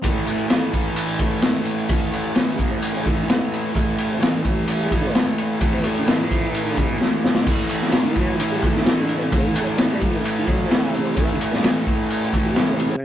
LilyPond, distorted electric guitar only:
\new Staff \with { instrumentName = "Distorted electric guitar" } { \clef bass \time 4/4 \key c \major \tempo 4 = 129 <a, e a>8 <e a>8 <a, e a>8 <e a>4 <e a>8 <a, e a>4 | <a, e a>8 <e a>8 <a, e a>8 <e a>4 <e a>8 <a, e a>4 | <a, e a>8 <e a>8 <a, e a>8 <e a>4 <e a>8 <a, e a>4 | <a, e a>8 <e a>8 <a, e a>8 <e a>4 <e a>8 <a, e a>4 |
<a, e a>8 <e a>8 <a, e a>8 <e a>4 <e a>8 <a, e a>4 | <a, e a>8 <e a>8 <a, e a>8 <e a>4 <e a>8 <a, e a>4 | <a, e a>8 <e a>8 <a, e a>8 <e a>4 <e a>8 <a, e a>4 | }